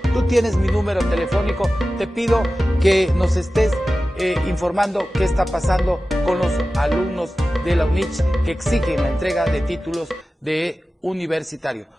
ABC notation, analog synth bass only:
X:1
M:4/4
L:1/16
Q:1/4=94
K:Gm
V:1 name="Analog synth bass" clef=bass
F,,2 z F,,2 z B,,, z8 z | E,,2 z E,,2 z B,,, z8 z | G,,,2 z G,,,2 z F,,, z8 z | D,,2 z D,,2 z G,,, z8 z |]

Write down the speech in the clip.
Tú tienes mi número telefónico. Te pido que nos estés eh, informando qué está pasando con los alumnos de la UNICH que exigen la entrega de títulos de universitario.